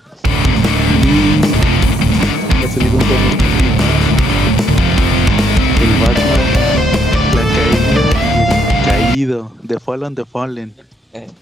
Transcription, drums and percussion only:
0.25 kick, open hi-hat
0.45 kick
0.55 snare
0.64 snare, open hi-hat
1.03 kick, open hi-hat
1.43 snare, open hi-hat
1.63 kick
1.82 kick, open hi-hat
2.13 snare
2.22 snare, open hi-hat
2.51 kick
2.62 open hi-hat
3.01 snare, open hi-hat
3.40 kick, open hi-hat
3.60 kick
3.79 snare, open hi-hat
4.00 snare
4.19 kick, open hi-hat
4.58 snare, open hi-hat
4.78 kick
4.98 kick, open hi-hat
5.27 kick
5.38 snare, open hi-hat
5.57 kick
5.77 kick, open hi-hat
6.06 kick
6.17 snare, open hi-hat
6.35 kick
6.55 kick, crash
6.94 snare, open hi-hat
7.13 kick
7.33 kick, open hi-hat
7.72 snare, open hi-hat
8.12 kick, open hi-hat
8.51 snare, open hi-hat
8.70 kick
8.90 kick, open hi-hat

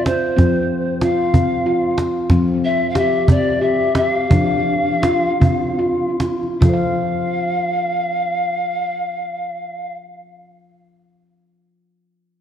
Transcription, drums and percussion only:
0.06 cajon slap
0.39 cajon bass, cajon slap
0.56 cajon slap
1.01 cajon slap
1.20 cajon slap
1.34 cajon bass
1.98 cajon slap
2.29 cajon bass, cajon slap
2.48 cajon slap
2.95 cajon slap
3.13 cajon slap
3.28 cajon bass
3.95 cajon slap
4.31 cajon bass
5.03 cajon slap
5.41 cajon bass
5.63 cajon slap
6.20 cajon slap
6.43 cajon slap
6.62 cajon bass

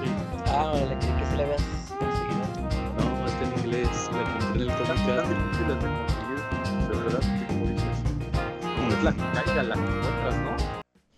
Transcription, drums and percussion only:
0.03 snare, closed hi-hat, high conga
0.17 open hi-hat, low conga, shekere
0.33 closed hi-hat
0.46 kick, closed hi-hat, high conga, shekere
0.61 closed hi-hat
0.73 snare, closed hi-hat, high conga, low conga, shekere
1.01 closed hi-hat, high conga, shekere
1.17 kick
1.30 kick, closed hi-hat, low conga, shekere
1.45 closed hi-hat
1.58 kick, closed hi-hat, high conga, shekere
1.73 kick, closed hi-hat
1.87 closed hi-hat, shekere
2.01 closed hi-hat, high conga
2.14 kick, closed hi-hat, high conga, shekere
2.29 snare, closed hi-hat, high conga
2.42 open hi-hat, low conga, shekere
2.58 closed hi-hat
2.71 kick, snare, closed hi-hat, shekere
2.86 closed hi-hat
2.99 snare, closed hi-hat, high conga, shekere
3.14 snare, closed hi-hat
3.27 snare, high conga, shekere
3.43 snare
3.55 snare, low conga, shekere
3.72 snare
3.84 kick, closed hi-hat, shekere
4.11 closed hi-hat, low conga, shekere
4.26 snare, high conga
4.40 closed hi-hat, high conga, shekere
4.55 kick, high conga
4.68 closed hi-hat, low conga, shekere
4.84 snare
4.96 kick, closed hi-hat, shekere
5.24 closed hi-hat, high conga, shekere
5.39 kick, closed hi-hat
5.52 snare, closed hi-hat, high conga, shekere
5.67 snare, closed hi-hat, high conga
5.80 kick, closed hi-hat, low conga, shekere
5.96 closed hi-hat
6.08 kick, closed hi-hat, shekere
6.24 closed hi-hat
6.37 closed hi-hat, low conga, shekere
6.52 snare, high conga
6.65 closed hi-hat, high conga, shekere
6.79 kick, closed hi-hat, high conga
6.93 closed hi-hat, low conga, shekere
7.08 snare, closed hi-hat
7.21 kick, closed hi-hat, shekere
7.36 snare, closed hi-hat
7.49 snare, closed hi-hat, high conga, shekere
7.64 kick, snare
7.77 closed hi-hat, high conga, shekere
7.92 snare, closed hi-hat, high conga
8.05 kick, snare, closed hi-hat, low conga, shekere
8.21 snare, closed hi-hat
8.34 kick, closed hi-hat, shekere
8.62 closed hi-hat, shekere
8.77 snare, high conga
8.90 closed hi-hat, high conga, shekere
9.04 kick, snare, high conga
9.18 closed hi-hat, low conga, shekere
9.33 snare
9.46 kick, closed hi-hat, shekere
9.62 snare
9.74 closed hi-hat, high conga, low conga, shekere
9.89 kick, snare, closed hi-hat
10.02 closed hi-hat, high conga, shekere
10.17 closed hi-hat, high conga
10.31 kick, closed hi-hat, low conga, shekere
10.46 closed hi-hat
10.59 kick, closed hi-hat, high conga, shekere
10.74 closed hi-hat

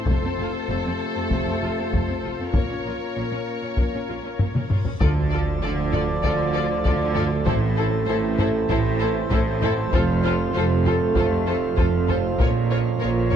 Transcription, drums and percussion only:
0.06 taiko
1.31 taiko
1.93 taiko
2.53 taiko
3.77 taiko
4.39 taiko low-mid
4.55 taiko mid
4.70 taiko low-mid
4.85 taiko low
5.01 taiko
5.93 taiko low-mid
6.23 taiko
6.85 taiko
7.16 taiko low-mid
7.46 taiko
8.39 taiko low-mid
8.69 taiko
9.31 taiko
9.62 taiko low-mid
9.93 taiko
10.85 taiko low-mid
11.15 taiko
11.78 taiko
12.09 taiko low-mid
12.40 taiko
13.31 taiko low-mid

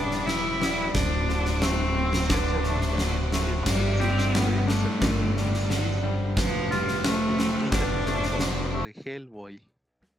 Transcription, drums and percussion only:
0.11 snare
0.28 snare
0.62 snare
0.95 kick, snare
1.29 snare
1.45 snare
1.62 snare
2.13 snare
2.30 kick, snare
2.63 snare
2.81 snare
2.98 snare
3.32 snare
3.66 kick, snare, crash
4.00 snare
4.18 snare
4.35 snare
4.68 snare
5.02 kick, snare
5.37 snare
5.54 snare
5.70 snare
6.37 kick, snare
6.71 snare
6.88 snare
7.04 snare
7.39 snare
7.72 kick, snare
8.06 snare
8.23 snare
8.39 snare

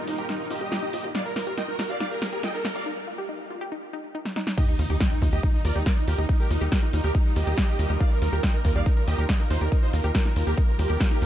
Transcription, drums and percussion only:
0.08 open hi-hat
0.18 closed hi-hat
0.29 snare, closed hi-hat
0.50 open hi-hat
0.61 closed hi-hat
0.72 snare, closed hi-hat
0.93 open hi-hat
1.04 closed hi-hat
1.15 snare, closed hi-hat
1.36 snare, open hi-hat
1.47 closed hi-hat
1.58 snare, closed hi-hat
1.79 snare, open hi-hat
1.90 closed hi-hat
2.00 snare, closed hi-hat
2.22 snare, open hi-hat
2.33 closed hi-hat
2.43 snare, closed hi-hat
2.65 snare, open hi-hat
2.75 closed hi-hat
4.25 snare
4.36 snare
4.47 snare
4.58 kick, closed hi-hat, crash
4.79 open hi-hat
4.90 closed hi-hat
5.00 kick, snare, closed hi-hat
5.22 kick, open hi-hat
5.33 closed hi-hat
5.43 kick, closed hi-hat
5.54 closed hi-hat
5.65 open hi-hat
5.75 closed hi-hat
5.86 kick, snare, closed hi-hat
5.97 closed hi-hat
6.08 open hi-hat
6.18 closed hi-hat
6.29 kick, closed hi-hat
6.51 open hi-hat
6.61 closed hi-hat
6.72 kick, snare, closed hi-hat
6.93 open hi-hat
7.04 closed hi-hat
7.15 kick, closed hi-hat
7.25 closed hi-hat
7.36 open hi-hat
7.47 closed hi-hat
7.58 kick, snare, closed hi-hat
7.68 closed hi-hat
7.79 open hi-hat
7.90 closed hi-hat
8.00 kick, closed hi-hat
8.22 open hi-hat
8.33 closed hi-hat
8.43 kick, snare, closed hi-hat
8.65 kick, open hi-hat
8.75 closed hi-hat
8.86 kick, closed hi-hat
8.97 closed hi-hat
9.08 open hi-hat
9.18 closed hi-hat
9.29 kick, snare, closed hi-hat
9.40 closed hi-hat
9.50 open hi-hat
9.61 closed hi-hat
9.72 kick, closed hi-hat
9.93 open hi-hat
10.04 closed hi-hat
10.15 kick, snare, closed hi-hat
10.26 snare
10.36 open hi-hat
10.47 closed hi-hat
10.58 kick, closed hi-hat
10.68 closed hi-hat
10.79 open hi-hat
10.90 closed hi-hat
11.00 kick, snare, closed hi-hat
11.11 closed hi-hat
11.22 open hi-hat

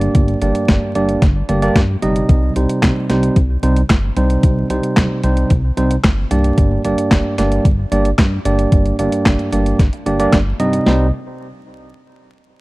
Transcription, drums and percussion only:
0.01 closed hi-hat
0.15 kick, closed hi-hat
0.28 closed hi-hat
0.42 closed hi-hat
0.55 closed hi-hat
0.68 kick, snare, closed hi-hat
0.95 closed hi-hat
1.09 closed hi-hat
1.22 kick, snare, closed hi-hat
1.49 closed hi-hat
1.62 closed hi-hat
1.76 kick, snare, closed hi-hat
2.02 closed hi-hat
2.16 closed hi-hat
2.29 kick, closed hi-hat
2.56 closed hi-hat
2.69 closed hi-hat
2.83 kick, snare, clap, closed hi-hat
3.10 snare, closed hi-hat
3.23 closed hi-hat
3.36 kick, closed hi-hat
3.63 closed hi-hat
3.76 closed hi-hat
3.90 kick, snare, clap, closed hi-hat
4.17 closed hi-hat
4.30 closed hi-hat
4.43 kick, closed hi-hat
4.70 closed hi-hat
4.83 closed hi-hat
4.97 kick, snare, clap, closed hi-hat
5.24 closed hi-hat
5.37 closed hi-hat
5.50 kick, closed hi-hat
5.77 closed hi-hat
5.91 closed hi-hat
6.04 kick, snare, clap, closed hi-hat
6.31 closed hi-hat
6.44 closed hi-hat
6.58 kick, closed hi-hat
6.85 closed hi-hat
6.98 closed hi-hat
7.11 kick, snare, clap, closed hi-hat
7.38 snare, closed hi-hat
7.52 closed hi-hat
7.65 kick, closed hi-hat
7.92 closed hi-hat
8.05 closed hi-hat
8.18 kick, snare, clap, closed hi-hat
8.45 closed hi-hat
8.59 closed hi-hat
8.72 kick, closed hi-hat
8.86 closed hi-hat
8.99 closed hi-hat
9.12 closed hi-hat
9.26 kick, snare, clap, closed hi-hat
9.39 closed hi-hat
9.52 closed hi-hat
9.66 closed hi-hat
9.79 kick, snare, closed hi-hat
9.93 closed hi-hat
10.06 closed hi-hat
10.20 closed hi-hat
10.33 kick, snare, clap, closed hi-hat
10.60 closed hi-hat
10.73 closed hi-hat
10.86 snare

